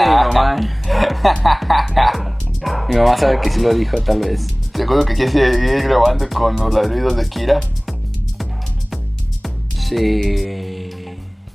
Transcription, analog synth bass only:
X:1
M:4/4
L:1/8
Q:"Swing 16ths" 1/4=115
K:Ebdor
V:1 name="Analog synth bass" clef=bass
z F,,, z F,,, z F,,, z F,,, | z E,,, z E,,, z E,,, z E,,, | z E,,, z E,,, z E,,, z E,,, | z E,,, z E,,, z E,,, z E,,, |
z E,,, z E,,, z E,,, z E,,, |]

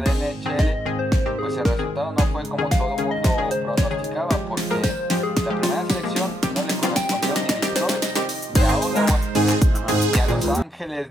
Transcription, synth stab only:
X:1
M:4/4
L:1/16
Q:1/4=113
K:Ab
V:1 name="Synth stab"
[E,CA]2 z [E,CA]2 z [E,CA]2 z [E,CG]3 z [E,CA]2 z | [E,DA]2 z [E,DA]2 z [E,DA]2 z [E,DA]3 z [E,DA]2 z | [F,A,G]2 z [F,A,B]2 z [F,A,G]2 z [F,A,G]3 z [F,A,B,]2 z | [E,CG]2 z [E,CF]2 z [E,CG]2 z [E,CG]3 z [E,CG]2 z |
[E,A,CA] [E,A,CA]3 z2 [E,A,CA]3 z [E,A,CA]2 z [E,A,CA]2 z |]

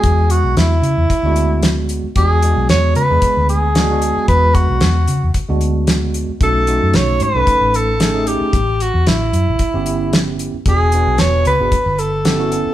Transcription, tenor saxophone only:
X:1
M:4/4
L:1/8
Q:"Swing 16ths" 1/4=113
K:Emix
V:1 name="Tenor saxophone"
G F E4- E z | G2 c B2 G3 | B F3 z4 | A2 c B2 A2 =G- |
=G F E4- E z | G2 c B2 A3 |]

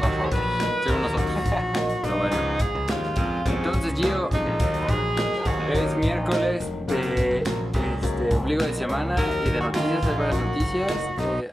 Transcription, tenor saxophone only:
X:1
M:4/4
L:1/16
Q:1/4=105
K:D#m
V:1 name="Tenor saxophone"
F3/2 c/2 B4 A2 F6 D2- | D2 G2 E4 C4 z2 D2- | D2 G4 F2 D6 z2 | z16 |
A3 F E3 D F6 D2 |]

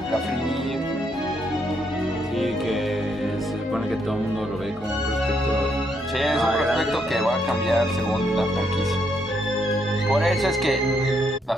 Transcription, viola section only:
X:1
M:6/8
L:1/16
Q:3/8=54
K:C#m
V:1 name="Viola section"
[E,E] [G,C] [E,E] [G,C] [E,E] [G,C] [F,D] [D,F] [F,D] [D,F] [F,D] [D,F] | [G,D] [D,^B,] [G,D] [D,B,] [G,D] [D,B,] B,2 G,2 A,2 | c6 e6 | c6 A2 B2 c2 |
^B6 G6 |]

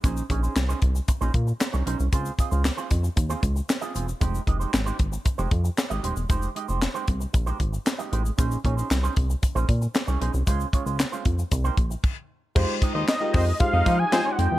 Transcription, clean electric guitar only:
X:1
M:4/4
L:1/16
Q:1/4=115
K:Fm
V:1 name="Clean electric guitar"
[DEAc] z [DEAd] [DEAc] z [DEAc] z3 [DEAc] z3 [DEAd] [DEAc] z | [CFAc] z [CFAe] [CFAc] z [CFAc] z3 [CFAc] z3 [CFAe] [CFAc] z | [A,EGc] z [A,EGe] [A,EGc] z [A,EGc] z3 [A,EGc] z3 [A,EGe] [A,EGc] z | [A,EGc] z [A,EGe] [A,EGc] z [A,EGc] z3 [A,EGc] z3 [A,EGe] [A,EGc] z |
[DEAc] z [DEAd] [DEAc] z [DEAc] z3 [DEAc] z3 [DEAd] [DEAc] z | [A,DFc] z [A,DFd] [A,DFc] z [A,DFc] z3 [B,EGc] z6 | [A,EGc] z [A,EGe] [A,EGc] z2 [A,EGe] z3 [A,EGc] [A,EGe] z [A,EGc] [A,EGc] z |]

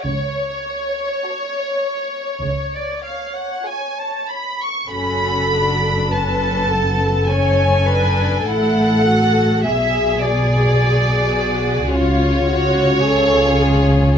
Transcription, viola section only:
X:1
M:4/4
L:1/8
Q:1/4=50
K:F#m
V:1 name="Viola section"
c6- c z | A2 B A c B A2 | G4 ^E2 A G |]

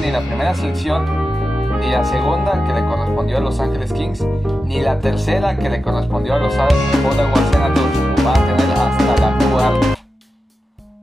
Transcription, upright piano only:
X:1
M:4/4
L:1/16
Q:"Swing" 1/4=144
K:Db
V:1 name="Upright piano"
[A,DFA] z [A,DFA]2 z [A,DFA]2 z [B,DE=G] z [B,DEG]2 z [B,DEG]2 z | [A,CEA] z [A,CEB]2 z [A,CEG]2 z [A,CEG] z [A,CEA]2 z [A,CEA]2 z | [=G,B,E=G] z [G,B,EG]2 z [G,B,EF]2 z [G,B,EB] z [G,B,EG]2 z [G,B,EB]2 z | [A,CEA] z [A,CEG]2 z [A,CEF]2 z [A,CEG] z [A,CEA]2 z [A,CEG]2 z |
[A,DFAd]2 z [A,DFAc]2 z [A,DFAB]2 z2 [B,DE=GB] z [B,DEGB]2 z2 | [A,CFAc]2 z [A,CFAc]2 z [A,CFAB]2 z2 [A,CFAc] z [A,CFAc]2 z2 |]
V:2 name="Upright piano" clef=bass
D,6 z2 E,6 z2 | C,6 z8 z2 | B,,6 z8 z2 | A,,6 z8 z2 |
D,6 z2 E,6 z2 | z16 |]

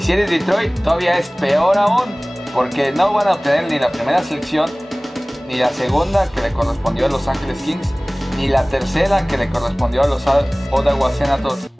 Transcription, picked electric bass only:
X:1
M:4/4
L:1/16
Q:1/4=123
K:F#m
V:1 name="Picked electric bass"
F, z2 F, F, B, A, z4 F, F, z A, F, | B,4 z B, B, z B,4 z B, B, z | B,4 B,4 B,2 B,2 z4 | F, z4 z C z E, E F, z2 E C F, |
z2 F,3 A, z2 F, E, F, E, A, E, z F, | B, z4 z F, z A, A, B, z2 A, F, B, |]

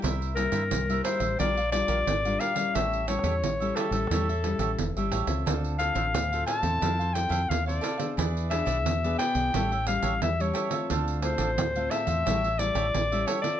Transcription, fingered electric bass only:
X:1
M:4/4
L:1/16
Q:1/4=88
K:Aphr
V:1 name="Fingered electric bass" clef=bass
C,,3 G,, C,,2 z A,,, B,,,3 B,,, ^G,,,2 z2 | A,,,3 E,, A,,,2 z A,,, E,,3 A,,, E,,, G,,, A,,, ^C,, | D,,3 A,,, D,,2 z E,, F,,3 F,, _E,,2 z2 | E,,3 =B,,, E,,2 z B,,, A,,,3 A,,, E,,2 z2 |
D,,3 A,,, D,,2 z E,, A,,,3 A,,, A,,,2 z2 |]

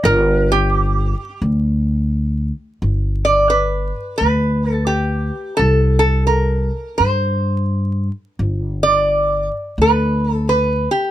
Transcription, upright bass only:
X:1
M:4/4
L:1/8
Q:"Swing" 1/4=86
K:G
V:1 name="Upright bass" clef=bass
G,,,4 D,,4 | G,,,4 D,,4 | C,,4 G,,4 | G,,,4 D,,4 |]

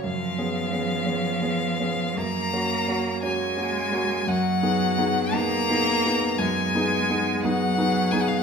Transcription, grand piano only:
X:1
M:4/4
L:1/8
Q:1/4=57
K:G#dor
V:1 name="Grand piano"
(3F,, [B,CG] [B,CG] (3[B,CG] [B,CG] [B,CG] (3F,, [A,CF] [A,CF] (3[A,CF] [A,CF] [A,CF] | (3F,, [B,DG] [B,DG] (3[B,DG] [B,DG] [B,DG] (3F,, [B,DG] [B,DG] (3[B,DG] [B,DG] [B,DG] |]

